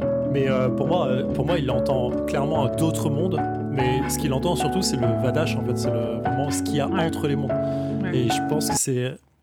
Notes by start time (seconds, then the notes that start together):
Already playing: E2 G#3 D4 E4 D5 E5
0.01 B2 C#5
0.24 D4
0.47 G#3
0.67 E4
0.87 D4 B4
1.09 G#3
1.28 D2
1.51 D4
1.71 A3 C#5
1.93 F#4
2.11 D4 D5
2.33 A3
2.55 A2 E5
2.77 D4
2.99 A3
3.19 F#4
3.38 D4 F#5
3.60 A3
3.79 D2 G#5
4.00 B3
4.21 A3
4.41 F#4
4.60 B3 F#5
4.83 A3
5.02 A2 E5
5.24 B3
5.45 A3
5.65 F#4
5.84 B3 D5
6.06 A3
6.25 F#2 F#5
6.47 C#4
6.68 A3
6.88 E4
7.08 C#4
7.30 A3
7.49 C#3 E5
7.71 C#4
7.90 A3
8.12 E4
8.30 C#4 F#5
8.51 A3
8.70 E2 G#5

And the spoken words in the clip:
Mais euh, pour moi, euh, pour moi, il entend clairement d'autres mondes. Mais ce qu'il entend surtout, c'est le Vadash, en fait, c'est le, vraiment ce qu'il y a Ouais. entre les mondes. Ouais. Et je pense que c'est